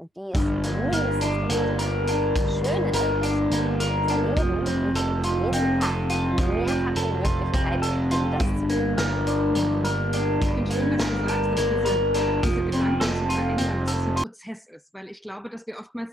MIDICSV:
0, 0, Header, 1, 4, 480
1, 0, Start_track
1, 0, Key_signature, -2, "minor"
1, 0, Tempo, 575816
1, 291, Time_signature, 7, 3, 24, 8
1, 11868, End_track
2, 0, Start_track
2, 0, Title_t, "Clean electric guitar"
2, 0, Program_c, 0, 27
2, 305, Note_on_c, 0, 43, 63
2, 540, Note_on_c, 0, 58, 65
2, 780, Note_on_c, 0, 70, 76
2, 1015, Note_on_c, 0, 62, 66
2, 1236, Note_off_c, 0, 58, 0
2, 1246, Note_on_c, 0, 58, 61
2, 1481, Note_off_c, 0, 70, 0
2, 1491, Note_on_c, 0, 70, 72
2, 1496, Note_off_c, 0, 43, 0
2, 1729, Note_off_c, 0, 62, 0
2, 1739, Note_on_c, 0, 62, 63
2, 1979, Note_on_c, 0, 43, 60
2, 2207, Note_off_c, 0, 58, 0
2, 2217, Note_on_c, 0, 58, 64
2, 2444, Note_off_c, 0, 70, 0
2, 2454, Note_on_c, 0, 70, 74
2, 2683, Note_off_c, 0, 62, 0
2, 2693, Note_on_c, 0, 62, 63
2, 2930, Note_off_c, 0, 58, 0
2, 2940, Note_on_c, 0, 58, 63
2, 3159, Note_off_c, 0, 70, 0
2, 3169, Note_on_c, 0, 70, 66
2, 3172, Note_off_c, 0, 43, 0
2, 3407, Note_off_c, 0, 62, 0
2, 3417, Note_on_c, 0, 62, 65
2, 3647, Note_off_c, 0, 70, 0
2, 3651, Note_off_c, 0, 62, 0
2, 3653, Note_off_c, 0, 58, 0
2, 3653, Note_on_c, 0, 53, 65
2, 3892, Note_on_c, 0, 60, 71
2, 4133, Note_on_c, 0, 69, 74
2, 4369, Note_on_c, 0, 65, 57
2, 4602, Note_off_c, 0, 60, 0
2, 4612, Note_on_c, 0, 60, 62
2, 4840, Note_off_c, 0, 69, 0
2, 4849, Note_off_c, 0, 53, 0
2, 4850, Note_on_c, 0, 69, 70
2, 5074, Note_off_c, 0, 65, 0
2, 5084, Note_on_c, 0, 65, 65
2, 5332, Note_on_c, 0, 53, 63
2, 5559, Note_off_c, 0, 60, 0
2, 5569, Note_on_c, 0, 60, 60
2, 5798, Note_off_c, 0, 69, 0
2, 5808, Note_on_c, 0, 69, 70
2, 6032, Note_off_c, 0, 65, 0
2, 6042, Note_on_c, 0, 65, 64
2, 6274, Note_off_c, 0, 60, 0
2, 6284, Note_on_c, 0, 60, 68
2, 6507, Note_off_c, 0, 69, 0
2, 6517, Note_on_c, 0, 69, 68
2, 6529, Note_off_c, 0, 53, 0
2, 6751, Note_off_c, 0, 65, 0
2, 6761, Note_on_c, 0, 65, 63
2, 7002, Note_off_c, 0, 69, 0
2, 7004, Note_off_c, 0, 65, 0
2, 7005, Note_off_c, 0, 60, 0
2, 7011, Note_on_c, 0, 43, 64
2, 7250, Note_on_c, 0, 58, 66
2, 7482, Note_on_c, 0, 70, 72
2, 7731, Note_on_c, 0, 62, 64
2, 7966, Note_off_c, 0, 58, 0
2, 7976, Note_on_c, 0, 58, 62
2, 8196, Note_off_c, 0, 70, 0
2, 8206, Note_on_c, 0, 70, 66
2, 8209, Note_off_c, 0, 43, 0
2, 8441, Note_off_c, 0, 62, 0
2, 8451, Note_on_c, 0, 62, 64
2, 8687, Note_on_c, 0, 43, 64
2, 8912, Note_off_c, 0, 58, 0
2, 8922, Note_on_c, 0, 58, 65
2, 9157, Note_off_c, 0, 70, 0
2, 9167, Note_on_c, 0, 70, 70
2, 9399, Note_off_c, 0, 62, 0
2, 9409, Note_on_c, 0, 62, 67
2, 9638, Note_off_c, 0, 58, 0
2, 9648, Note_on_c, 0, 58, 68
2, 9868, Note_off_c, 0, 70, 0
2, 9878, Note_on_c, 0, 70, 75
2, 9888, Note_off_c, 0, 43, 0
2, 10116, Note_off_c, 0, 62, 0
2, 10126, Note_on_c, 0, 62, 67
2, 10363, Note_off_c, 0, 70, 0
2, 10363, Note_on_c, 0, 53, 74
2, 10367, Note_off_c, 0, 62, 0
2, 10368, Note_off_c, 0, 58, 0
2, 10616, Note_on_c, 0, 60, 70
2, 10838, Note_on_c, 0, 69, 79
2, 11081, Note_on_c, 0, 65, 63
2, 11316, Note_off_c, 0, 60, 0
2, 11320, Note_on_c, 0, 60, 67
2, 11565, Note_off_c, 0, 69, 0
2, 11568, Note_on_c, 0, 69, 69
2, 11795, Note_off_c, 0, 65, 0
2, 11805, Note_on_c, 0, 65, 70
2, 11868, Note_off_c, 0, 53, 0
2, 11868, Note_off_c, 0, 60, 0
2, 11868, Note_off_c, 0, 65, 0
2, 11868, Note_off_c, 0, 69, 0
2, 11868, End_track
3, 0, Start_track
3, 0, Title_t, "Picked electric bass"
3, 0, Program_c, 1, 34
3, 288, Note_on_c, 1, 31, 80
3, 735, Note_off_c, 1, 31, 0
3, 761, Note_on_c, 1, 31, 75
3, 1211, Note_off_c, 1, 31, 0
3, 1244, Note_on_c, 1, 31, 79
3, 1932, Note_off_c, 1, 31, 0
3, 1964, Note_on_c, 1, 31, 79
3, 2412, Note_off_c, 1, 31, 0
3, 2436, Note_on_c, 1, 31, 76
3, 2888, Note_off_c, 1, 31, 0
3, 2919, Note_on_c, 1, 31, 72
3, 3609, Note_off_c, 1, 31, 0
3, 3638, Note_on_c, 1, 29, 87
3, 4088, Note_off_c, 1, 29, 0
3, 4112, Note_on_c, 1, 29, 81
3, 4565, Note_off_c, 1, 29, 0
3, 4585, Note_on_c, 1, 29, 70
3, 5282, Note_off_c, 1, 29, 0
3, 5317, Note_on_c, 1, 29, 78
3, 5768, Note_off_c, 1, 29, 0
3, 5798, Note_on_c, 1, 29, 89
3, 6249, Note_off_c, 1, 29, 0
3, 6283, Note_on_c, 1, 29, 69
3, 6972, Note_off_c, 1, 29, 0
3, 7004, Note_on_c, 1, 31, 85
3, 7452, Note_off_c, 1, 31, 0
3, 7486, Note_on_c, 1, 31, 81
3, 7933, Note_off_c, 1, 31, 0
3, 7966, Note_on_c, 1, 31, 64
3, 8654, Note_off_c, 1, 31, 0
3, 8681, Note_on_c, 1, 31, 94
3, 9131, Note_off_c, 1, 31, 0
3, 9166, Note_on_c, 1, 31, 92
3, 9614, Note_off_c, 1, 31, 0
3, 9651, Note_on_c, 1, 31, 77
3, 10337, Note_off_c, 1, 31, 0
3, 10363, Note_on_c, 1, 29, 89
3, 10813, Note_off_c, 1, 29, 0
3, 10856, Note_on_c, 1, 29, 81
3, 11299, Note_off_c, 1, 29, 0
3, 11337, Note_on_c, 1, 29, 71
3, 11868, Note_off_c, 1, 29, 0
3, 11868, End_track
4, 0, Start_track
4, 0, Title_t, "Drums"
4, 288, Note_on_c, 9, 42, 67
4, 289, Note_on_c, 9, 36, 93
4, 372, Note_off_c, 9, 42, 0
4, 373, Note_off_c, 9, 36, 0
4, 529, Note_on_c, 9, 42, 55
4, 613, Note_off_c, 9, 42, 0
4, 770, Note_on_c, 9, 42, 73
4, 854, Note_off_c, 9, 42, 0
4, 1008, Note_on_c, 9, 42, 63
4, 1091, Note_off_c, 9, 42, 0
4, 1247, Note_on_c, 9, 42, 85
4, 1330, Note_off_c, 9, 42, 0
4, 1491, Note_on_c, 9, 42, 53
4, 1574, Note_off_c, 9, 42, 0
4, 1728, Note_on_c, 9, 42, 48
4, 1811, Note_off_c, 9, 42, 0
4, 1964, Note_on_c, 9, 36, 92
4, 1964, Note_on_c, 9, 42, 72
4, 2047, Note_off_c, 9, 36, 0
4, 2047, Note_off_c, 9, 42, 0
4, 2202, Note_on_c, 9, 42, 50
4, 2285, Note_off_c, 9, 42, 0
4, 2445, Note_on_c, 9, 42, 82
4, 2528, Note_off_c, 9, 42, 0
4, 2692, Note_on_c, 9, 42, 54
4, 2775, Note_off_c, 9, 42, 0
4, 2929, Note_on_c, 9, 42, 66
4, 3012, Note_off_c, 9, 42, 0
4, 3168, Note_on_c, 9, 42, 60
4, 3252, Note_off_c, 9, 42, 0
4, 3402, Note_on_c, 9, 42, 47
4, 3485, Note_off_c, 9, 42, 0
4, 3640, Note_on_c, 9, 36, 104
4, 3644, Note_on_c, 9, 42, 68
4, 3724, Note_off_c, 9, 36, 0
4, 3727, Note_off_c, 9, 42, 0
4, 3883, Note_on_c, 9, 42, 52
4, 3966, Note_off_c, 9, 42, 0
4, 4128, Note_on_c, 9, 42, 73
4, 4211, Note_off_c, 9, 42, 0
4, 4363, Note_on_c, 9, 42, 53
4, 4446, Note_off_c, 9, 42, 0
4, 4606, Note_on_c, 9, 42, 79
4, 4689, Note_off_c, 9, 42, 0
4, 4842, Note_on_c, 9, 42, 61
4, 4925, Note_off_c, 9, 42, 0
4, 5081, Note_on_c, 9, 42, 46
4, 5164, Note_off_c, 9, 42, 0
4, 5316, Note_on_c, 9, 42, 68
4, 5318, Note_on_c, 9, 36, 104
4, 5399, Note_off_c, 9, 42, 0
4, 5402, Note_off_c, 9, 36, 0
4, 5563, Note_on_c, 9, 42, 56
4, 5646, Note_off_c, 9, 42, 0
4, 5800, Note_on_c, 9, 42, 76
4, 5883, Note_off_c, 9, 42, 0
4, 6039, Note_on_c, 9, 42, 57
4, 6041, Note_on_c, 9, 36, 67
4, 6123, Note_off_c, 9, 42, 0
4, 6124, Note_off_c, 9, 36, 0
4, 6282, Note_on_c, 9, 36, 101
4, 6283, Note_on_c, 9, 42, 80
4, 6365, Note_off_c, 9, 36, 0
4, 6367, Note_off_c, 9, 42, 0
4, 6525, Note_on_c, 9, 42, 58
4, 6608, Note_off_c, 9, 42, 0
4, 6758, Note_on_c, 9, 42, 46
4, 6842, Note_off_c, 9, 42, 0
4, 6999, Note_on_c, 9, 42, 69
4, 7003, Note_on_c, 9, 36, 99
4, 7083, Note_off_c, 9, 42, 0
4, 7086, Note_off_c, 9, 36, 0
4, 7247, Note_on_c, 9, 42, 49
4, 7330, Note_off_c, 9, 42, 0
4, 7483, Note_on_c, 9, 42, 81
4, 7484, Note_on_c, 9, 38, 99
4, 7567, Note_off_c, 9, 42, 0
4, 7568, Note_off_c, 9, 38, 0
4, 7725, Note_on_c, 9, 42, 52
4, 7808, Note_off_c, 9, 42, 0
4, 7961, Note_on_c, 9, 42, 69
4, 8044, Note_off_c, 9, 42, 0
4, 8207, Note_on_c, 9, 42, 53
4, 8290, Note_off_c, 9, 42, 0
4, 8442, Note_on_c, 9, 42, 49
4, 8526, Note_off_c, 9, 42, 0
4, 8683, Note_on_c, 9, 36, 96
4, 8683, Note_on_c, 9, 42, 75
4, 8766, Note_off_c, 9, 36, 0
4, 8766, Note_off_c, 9, 42, 0
4, 8923, Note_on_c, 9, 42, 50
4, 9007, Note_off_c, 9, 42, 0
4, 9163, Note_on_c, 9, 42, 82
4, 9164, Note_on_c, 9, 38, 103
4, 9247, Note_off_c, 9, 38, 0
4, 9247, Note_off_c, 9, 42, 0
4, 9403, Note_on_c, 9, 42, 61
4, 9487, Note_off_c, 9, 42, 0
4, 9640, Note_on_c, 9, 42, 76
4, 9724, Note_off_c, 9, 42, 0
4, 9882, Note_on_c, 9, 42, 62
4, 9965, Note_off_c, 9, 42, 0
4, 10121, Note_on_c, 9, 42, 55
4, 10122, Note_on_c, 9, 38, 26
4, 10205, Note_off_c, 9, 38, 0
4, 10205, Note_off_c, 9, 42, 0
4, 10362, Note_on_c, 9, 42, 85
4, 10364, Note_on_c, 9, 36, 104
4, 10446, Note_off_c, 9, 42, 0
4, 10447, Note_off_c, 9, 36, 0
4, 10604, Note_on_c, 9, 42, 48
4, 10687, Note_off_c, 9, 42, 0
4, 10844, Note_on_c, 9, 38, 106
4, 10844, Note_on_c, 9, 42, 78
4, 10927, Note_off_c, 9, 42, 0
4, 10928, Note_off_c, 9, 38, 0
4, 11085, Note_on_c, 9, 42, 59
4, 11168, Note_off_c, 9, 42, 0
4, 11320, Note_on_c, 9, 42, 75
4, 11403, Note_off_c, 9, 42, 0
4, 11565, Note_on_c, 9, 42, 57
4, 11648, Note_off_c, 9, 42, 0
4, 11810, Note_on_c, 9, 42, 47
4, 11868, Note_off_c, 9, 42, 0
4, 11868, End_track
0, 0, End_of_file